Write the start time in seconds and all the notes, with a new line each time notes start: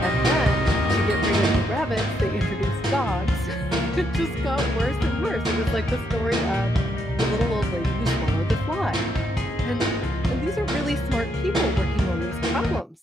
Already playing: C3 G3 C4 D#4 G4 C5 D#5
0.02 C4 D#5, ride, tambourine
0.14 C2 G3 C4 D#4
0.24 C2 G4, snare, ride, tambourine
0.46 C2 C3 G3 C4 D#4 D#5, kick, ride, tambourine
0.67 D#2 D#3 G3 A#3 D#4 G4 A#4 D#5, kick, snare, tambourine
0.89 G2 D#3 G3 A#3 D#4, snare, tambourine
1.10 D#2 D#3 G3 A#3 D#4, tambourine
1.22 snare
1.32 G1 D#4, snare, tambourine
1.43 G3 A#3 D#4, snare
1.54 G#1 C4, kick, closed hi-hat
1.76 D#4, closed hi-hat
1.88 G#1
1.97 G#1 C4, snare, closed hi-hat
2.19 G#1 C#4, kick, closed hi-hat
2.30 D#4
2.41 G#4, kick, closed hi-hat
2.62 G#1 C4, kick, closed hi-hat
2.84 G#1 D#4, snare, closed hi-hat
3.06 C#2 F3, closed hi-hat
3.28 F3, kick, closed hi-hat
3.49 C#4, closed hi-hat
3.61 C#2
3.71 C#2 A#3, snare, closed hi-hat
3.93 C#2 C#4, closed hi-hat
4.14 G#4, kick, closed hi-hat
4.36 C#2 A#3, closed hi-hat
4.58 C#2 C#4, snare, closed hi-hat
4.79 C#2 G#4, kick, closed hi-hat
5.01 D#2 A#3, kick, closed hi-hat
5.23 D#4, closed hi-hat
5.35 D#2
5.45 D#2 A#3, snare, closed hi-hat
5.67 D#2 C#4, kick, closed hi-hat
5.77 D#4
5.88 G4, kick, closed hi-hat
6.10 D#2 A#3, kick, closed hi-hat
6.32 D#2 D#4, snare, closed hi-hat
6.54 A#1 G4, closed hi-hat
6.75 C2 G3, kick, closed hi-hat
6.97 D#4, closed hi-hat
7.07 C2
7.18 C2 C4, snare, closed hi-hat
7.41 C2 D#4, kick, closed hi-hat
7.62 G4, kick, closed hi-hat
7.84 C2 C4, kick, closed hi-hat
8.06 C2 D#4, snare, closed hi-hat
8.28 G1 G4, kick, closed hi-hat
8.50 G#1 C4, kick, closed hi-hat
8.72 D#4, closed hi-hat
8.82 G#1
8.93 G#1 C4, snare, closed hi-hat
9.15 G#1 D#4, kick, closed hi-hat
9.37 G#4, kick, closed hi-hat
9.59 G#1 C4, kick, closed hi-hat
9.80 G#1 D#4, snare, closed hi-hat
10.03 C#2 F3, closed hi-hat
10.24 F3, kick, closed hi-hat
10.46 C#4, closed hi-hat
10.57 C#2
10.68 C#2 A#3, snare, closed hi-hat
10.90 C#2 C#4, closed hi-hat
11.11 G#4, kick, closed hi-hat
11.33 C#2 A#3, closed hi-hat
11.55 C#2 C#4, snare, closed hi-hat
11.76 C#2 G#4, kick, closed hi-hat
11.99 D#2 A#3, kick, closed hi-hat
12.21 C#4, closed hi-hat
12.31 D#2 D#4
12.42 D#2 A#3, snare, closed hi-hat
12.64 D#2 D#4, kick, closed hi-hat